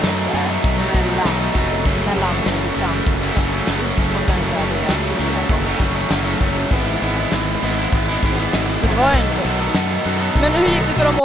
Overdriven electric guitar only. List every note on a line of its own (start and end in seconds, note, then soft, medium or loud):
0.03 0.33 B2 loud
0.03 0.34 F#3 loud
0.03 0.35 A3 loud
0.03 0.35 D#4 medium
0.34 0.80 B2 medium
0.34 0.51 F#3 medium
0.34 0.50 A3 medium
0.34 0.48 D#4 medium
0.49 0.80 F#3 medium
0.49 0.80 A3 medium
0.49 0.78 D#4 medium
0.79 0.95 F#3 medium
0.79 0.95 A3 medium
0.79 0.95 D#4 medium
0.94 1.24 B2 medium
0.94 1.12 F#3 medium
0.94 1.10 A3 medium
0.94 1.09 D#4 medium
1.10 1.25 F#3 medium
1.10 1.26 A3 medium
1.10 1.26 D#4 medium
1.25 1.54 B2 loud
1.25 1.42 F#3 loud
1.25 1.41 A3 loud
1.25 1.39 D#4 loud
1.40 1.55 F#3 medium
1.40 1.56 A3 medium
1.40 1.56 D#4 medium
1.55 1.84 B2 medium
1.55 1.86 F#3 medium
1.55 1.86 A3 medium
1.55 1.85 D#4 medium
1.85 2.46 F#2 medium
1.85 2.15 C#3 medium
1.85 2.16 F#3 medium
1.85 2.17 A3 loud
1.85 2.18 C#4 loud
2.16 2.46 C#3 medium
2.16 2.33 F#3 medium
2.16 2.32 A3 medium
2.16 2.30 C#4 medium
2.31 2.47 F#3 medium
2.31 2.47 A3 medium
2.31 2.48 C#4 medium
2.46 3.67 F#2 loud
2.46 2.75 C#3 loud
2.46 2.77 F#3 loud
2.46 2.77 A3 loud
2.46 2.78 C#4 loud
2.77 3.22 C#3 medium
2.77 2.92 F#3 medium
2.77 2.91 A3 medium
2.77 2.91 C#4 medium
2.91 3.23 F#3 medium
2.91 3.22 A3 medium
2.91 3.21 C#4 medium
3.22 3.37 F#3 medium
3.22 3.37 A3 medium
3.22 3.39 C#4 medium
3.37 3.67 C#3 medium
3.37 3.53 F#3 medium
3.37 3.52 A3 medium
3.37 3.52 C#4 medium
3.53 3.67 F#3 medium
3.53 3.68 A3 medium
3.53 3.69 C#4 medium
3.68 4.13 F#2 loud
3.68 3.96 C#3 loud
3.68 3.83 F#3 medium
3.68 3.83 A3 loud
3.68 3.82 C#4 loud
3.83 3.97 F#3 medium
3.83 3.98 A3 medium
3.83 3.99 C#4 medium
3.97 4.27 C#3 medium
3.97 4.27 F#3 medium
3.97 4.28 A3 medium
3.97 4.29 C#4 medium
4.28 4.87 F#2 loud
4.28 4.57 C#3 loud
4.28 4.58 F#3 loud
4.28 4.58 A3 loud
4.28 4.60 C#4 loud
4.58 4.88 C#3 medium
4.58 4.74 F#3 medium
4.58 4.73 A3 medium
4.58 4.73 C#4 medium
4.73 4.88 F#3 medium
4.73 4.89 A3 medium
4.73 4.90 C#4 medium
4.88 5.49 F#2 loud
4.88 5.18 C#3 loud
4.88 5.19 F#3 loud
4.88 5.19 A3 loud
4.88 5.21 C#4 loud
5.19 5.65 C#3 medium
5.19 5.35 F#3 medium
5.19 5.34 A3 medium
5.19 5.33 C#4 medium
5.34 5.65 F#3 medium
5.34 5.64 A3 medium
5.34 5.63 C#4 medium
5.65 5.79 F#3 medium
5.65 5.80 A3 medium
5.65 5.80 C#4 medium
5.80 6.09 C#3 medium
5.80 5.96 F#3 medium
5.80 5.95 A3 loud
5.80 5.94 C#4 medium
5.95 6.10 F#3 medium
5.95 6.11 A3 medium
5.95 6.11 C#4 medium
6.10 6.56 F#2 loud
6.10 6.39 C#3 medium
6.10 6.26 F#3 medium
6.10 6.25 A3 loud
6.10 6.24 C#4 loud
6.25 6.40 F#3 medium
6.25 6.41 A3 medium
6.25 6.41 C#4 medium
6.40 6.69 C#3 medium
6.40 6.70 F#3 medium
6.40 6.70 A3 medium
6.40 6.70 C#4 medium
6.71 7.30 G#2 medium
6.71 7.00 E3 loud
6.71 7.01 G#3 loud
6.71 7.03 B3 loud
6.71 7.02 E4 loud
7.01 7.31 E3 medium
7.01 7.18 G#3 medium
7.01 7.17 B3 loud
7.01 7.15 E4 medium
7.16 7.31 G#3 medium
7.16 7.33 B3 medium
7.16 7.32 E4 medium
7.32 7.92 G#2 loud
7.32 7.61 E3 loud
7.32 7.62 G#3 loud
7.32 7.63 B3 loud
7.32 7.63 E4 loud
7.62 8.08 E3 medium
7.62 7.79 G#3 medium
7.62 7.78 B3 medium
7.62 7.77 E4 loud
7.78 8.09 G#3 medium
7.78 8.08 B3 medium
7.78 8.07 E4 medium
8.08 8.23 G#3 medium
8.08 8.23 B3 medium
8.08 8.24 E4 medium
8.23 8.52 E3 medium
8.23 8.39 G#3 medium
8.23 8.38 B3 medium
8.23 8.37 E4 medium
8.38 8.53 G#3 medium
8.38 8.53 B3 medium
8.38 8.54 E4 medium
8.53 8.99 G#2 medium
8.53 8.82 E3 loud
8.53 8.69 G#3 loud
8.53 8.68 B3 medium
8.53 8.67 E4 loud
8.68 8.83 G#3 medium
8.68 8.84 B3 medium
8.68 8.84 E4 medium
8.83 9.12 E3 medium
8.83 9.12 G#3 medium
8.83 9.13 B3 medium
8.83 9.13 E4 medium
9.13 9.73 B2 loud
9.13 9.74 D#3 loud
9.13 9.43 F#3 loud
9.13 9.43 B3 loud
9.13 9.44 D#4 loud
9.13 9.45 A4 loud
9.44 9.60 F#3 medium
9.44 9.60 B3 medium
9.44 9.59 D#4 medium
9.44 9.58 A4 medium
9.59 9.74 F#3 medium
9.59 9.75 B3 medium
9.59 9.75 D#4 medium
9.59 9.75 A4 medium
9.74 10.35 B2 loud
9.74 10.36 D#3 medium
9.74 10.04 F#3 loud
9.74 10.05 B3 loud
9.74 10.05 D#4 medium
9.74 10.06 A4 loud
10.05 10.21 F#3 medium
10.05 10.20 B3 medium
10.05 10.20 D#4 medium
10.05 10.19 A4 loud
10.20 10.51 F#3 medium
10.20 10.51 B3 medium
10.20 10.50 D#4 medium
10.20 10.49 A4 medium
10.51 10.64 F#3 medium
10.51 10.65 B3 medium
10.51 10.66 D#4 medium
10.51 10.66 A4 medium
10.65 10.82 F#3 medium
10.65 10.81 B3 medium
10.65 10.81 D#4 medium
10.65 10.80 A4 medium
10.81 10.96 F#3 medium
10.81 10.96 B3 medium
10.81 10.97 D#4 medium
10.81 10.97 A4 medium
10.96 11.20 B2 medium
10.96 11.20 D#3 medium
10.96 11.12 F#3 loud
10.96 11.12 B3 loud
10.96 11.11 D#4 medium
10.96 11.10 A4 loud
11.12 11.20 F#3 medium
11.12 11.20 B3 medium
11.12 11.20 D#4 medium
11.12 11.20 A4 medium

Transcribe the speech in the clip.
lite mellan, mellan distans och tröskel. Och sen körde jag fyra gånger en och en halv kilometer i tröskel. Okej, så det var ändå... på det. Men hur gick det för dem att